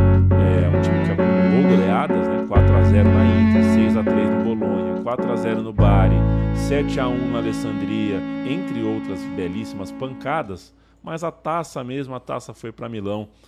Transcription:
Already playing: fingered electric bass F#1, grand piano F#3 A3 C#4
0.31 cello D3, grand piano F#3 A3 C#4
0.73 cello E3, grand piano F#3 A3 C#4
1.18 grand piano F#3 A3 C#4, cello F#3
1.64 grand piano F#3 A3 C#4
2.09 grand piano F#3 A3 C#4
2.55 fingered electric bass F#1, grand piano F#3 A3 C#4, cello A3
3.05 grand piano F#3 A3 C#4
3.55 grand piano F#3 A3 C#4
4.06 grand piano F#3 A3 C#4
4.61 grand piano F#3 A3 C#4
5.18 grand piano F#3 A3 C#4
5.78 fingered electric bass A1, grand piano E3 A3 C#4, cello C#4

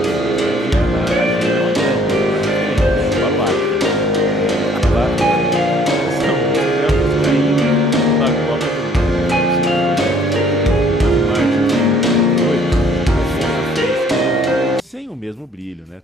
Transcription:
Already playing: tuba C2, tonewheel organ G#3 C4 D4, electric slide guitar G#4
0.04 upright piano D4 F4 G#4 C5, ride
0.38 upright piano D4 F4 G#4 C5, ride
0.72 tuba A#1, tonewheel organ G#3 D4 C5, upright piano D4 F4 G#4 C5, kick, ride
1.07 upright piano D4 F4 G#4 C5, ride
1.11 electric slide guitar D5
1.41 upright piano D4 F4 G#4 C5, ride
1.45 electric slide guitar C5
1.75 tuba G#1, upright piano D4 F4 G#4 C5, snare, ride
1.80 electric slide guitar A#4
2.08 upright piano D4 F4 G#4 C5, ride
2.12 electric slide guitar G4
2.43 upright piano D4 F4 G#4 C5, ride
2.48 electric slide guitar D5
2.77 tuba G1, upright piano D4 F4 G#4 C5, kick, ride
2.82 electric slide guitar C5
3.11 upright piano D4 F4 G#4 C5, ride
3.17 electric slide guitar A#4
3.45 upright piano D4 F4 G#4 C5, snare, ride
3.51 electric slide guitar G4
3.80 tuba G#1, upright piano D4 F4 G#4 C5, snare, ride
3.85 electric slide guitar A#4
4.13 upright piano D4 F4 G#4 C5, ride
4.49 upright piano D4 F4 G#4 C5, ride
4.82 tuba A#1, tonewheel organ D3 G#4 A#4, upright piano D4 F4 G#4 C5, kick, ride
5.18 upright piano D4 F4 G#4 C5, electric slide guitar G#5, ride
5.52 upright piano D4 F4 G#4 C5, electric slide guitar F5, ride
5.86 tuba C2, upright piano D4 F4 G#4 C5, electric slide guitar C#5, snare, ride
6.19 upright piano D4 F4 G#4 C5, ride
6.24 electric slide guitar A#4
6.54 upright piano D4 F4 G#4 C5, electric slide guitar G#4, ride
6.89 tuba D2, upright piano D4 F4 G#4 C5, electric slide guitar F4, kick, ride
7.23 upright piano D4 F4 G#4 C5, ride
7.27 electric slide guitar C#4
7.57 electric slide guitar A#3, upright piano D4 F4 G#4 C5, ride
7.92 tuba D#2, electric slide guitar A#3, upright piano D4 F4 G#4 C5, snare, ride
8.26 upright piano D4 F4 G#4 C5, ride
8.60 upright piano D4 F4 G#4 C5, ride
8.95 tuba F2, tonewheel organ D3 A#3 G#4, upright piano D4 F4 G#4 C5, kick, ride
9.29 upright piano D4 F4 G#4 C5, electric slide guitar G#5, ride
9.63 upright piano D4 F4 G#4 C5, electric slide guitar F5, ride
9.97 tuba G2, upright piano D4 F4 G#4 C5, electric slide guitar C#5, snare, ride
10.32 upright piano D4 F4 G#4 C5, ride
10.36 electric slide guitar A#4
10.66 upright piano D4 F4 G#4 C5, kick, ride
10.71 electric slide guitar G#4
11.00 tuba G#2, upright piano D4 F4 G#4 A#4, kick, snare, ride
11.05 electric slide guitar F4
11.35 upright piano D4 F4 G#4 A#4, ride
11.39 electric slide guitar C#4
11.69 upright piano D4 F4 G#4 D5, snare, ride
11.73 electric slide guitar A#3
12.03 tuba F2, electric slide guitar A#3, upright piano D4 F4 G#4 C5, snare, ride
12.37 upright piano D4 F4 G#4 C5, ride
12.72 upright piano D4 F4 G#4 C5, kick, ride
13.06 tuba D#2, upright piano C#4 F4 G4 A#4, tonewheel organ C#4 F4 G4, kick, ride
13.41 upright piano C#4 F4 G4 A#4, ride
13.75 upright piano C#4 F4 G4 A#4, electric slide guitar C5, ride
14.09 tuba C2, upright piano C#4 F4 G4 A#4, electric slide guitar D#5, snare, ride
14.44 upright piano C#4 F4 G4 A#4, electric slide guitar C5, ride

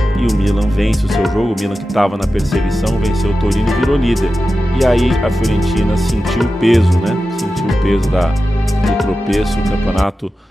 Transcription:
Already playing: analog synth bass G#1, hollow-body jazz guitar G#3 G4 A#4, string section G#3 C4
0.00 hollow-body jazz guitar C5
0.15 high conga
0.29 low conga, shaker
0.47 shaker
0.61 shaker
0.93 kick, shaker
1.10 hollow-body jazz guitar G#3 G4 A#4, high conga, shaker
1.14 hollow-body jazz guitar F5
1.25 kick, cross-stick, shaker
1.58 shaker
1.75 shaker
1.89 high conga, shaker
2.22 analog synth bass D#1, shaker
2.39 low conga, shaker
2.52 analog synth bass F1, hollow-body jazz guitar F3 E4 G4 A4, string section F3 E4 G4 A4, kick, shaker
2.73 high conga
2.86 low conga, shaker
3.05 shaker
3.19 shaker
3.52 shaker
3.67 hollow-body jazz guitar F3 E4 G4 D5, high conga, shaker
3.83 analog synth bass F1, kick, cross-stick, shaker
4.16 shaker
4.34 shaker
4.48 high conga, shaker
4.81 shaker
4.98 shaker
5.10 hollow-body jazz guitar F3 E4 G4 A4, kick, shaker
5.30 high conga
5.44 low conga, shaker
5.62 shaker
5.76 analog synth bass F1, shaker
6.09 kick, shaker
6.25 hollow-body jazz guitar F3 E4 G4 D5, high conga, shaker
6.40 kick, cross-stick, shaker
6.74 analog synth bass F2, shaker
6.92 shaker
7.06 high conga, shaker
7.39 shaker
7.56 low conga, shaker
7.69 analog synth bass G#1, hollow-body jazz guitar G#3 G4 A#4, string section G#3 C4 G4, kick, shaker
7.73 hollow-body jazz guitar C5
7.89 high conga
8.03 low conga, shaker
8.21 shaker
8.36 shaker
8.68 shaker
8.84 hollow-body jazz guitar G#3 G4 A#4, high conga, shaker
8.88 hollow-body jazz guitar F5
9.00 kick, cross-stick, shaker
9.32 analog synth bass D#1, shaker
9.51 shaker
9.65 high conga, shaker
9.97 analog synth bass C2, shaker

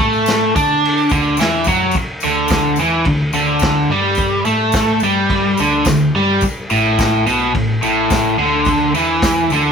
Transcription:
0.00 picked electric bass A2, overdriven electric guitar A3
0.13 tambourine
0.26 snare, tambourine, crash
0.56 picked electric bass D3, overdriven electric guitar D4, kick, tambourine
0.68 tambourine
0.85 crash
0.98 tambourine
1.09 picked electric bass D2, overdriven electric guitar D3, kick, tambourine
1.23 tambourine
1.37 picked electric bass E2, overdriven electric guitar E3, tambourine, crash
1.41 snare
1.64 picked electric bass F#2, kick, tambourine
1.68 overdriven electric guitar F#3
1.91 kick, tambourine
1.95 muted overdriven electric guitar stroke, crash
2.20 overdriven electric guitar D3, tambourine
2.25 picked electric bass D2
2.48 kick, snare, tambourine, crash
2.76 picked electric bass E2, overdriven electric guitar E3, tambourine
3.05 picked electric bass D2, overdriven electric guitar D3, kick, crash
3.33 picked electric bass D2, overdriven electric guitar D3, tambourine
3.59 kick, snare, tambourine, crash
3.89 picked electric bass G2, overdriven electric guitar G3
4.15 kick, tambourine, crash
4.45 picked electric bass A2, overdriven electric guitar A3, tambourine
4.72 kick, snare, tambourine, crash
5.00 picked electric bass G2, overdriven electric guitar G3, tambourine
5.30 kick, crash
5.57 picked electric bass D2, overdriven electric guitar D3, tambourine
5.85 picked electric bass D2, overdriven electric guitar D3, kick, snare, tambourine, crash
6.15 picked electric bass G2, overdriven electric guitar G3
6.41 muted picked electric bass stroke, muted overdriven electric guitar stroke, kick, tambourine, crash
6.70 picked electric bass A1, overdriven electric guitar A2, tambourine
6.98 kick, snare, tambourine, crash
7.27 picked electric bass B1, overdriven electric guitar B2, tambourine
7.55 picked electric bass A1, overdriven electric guitar A2, kick, crash
7.82 picked electric bass A1, overdriven electric guitar A2, tambourine
8.10 kick, snare, tambourine, crash
8.38 picked electric bass D2, overdriven electric guitar D3
8.65 kick, tambourine, crash
8.95 picked electric bass E2, overdriven electric guitar E3, tambourine
9.22 kick, snare, tambourine, crash
9.50 picked electric bass D2, overdriven electric guitar D3, tambourine

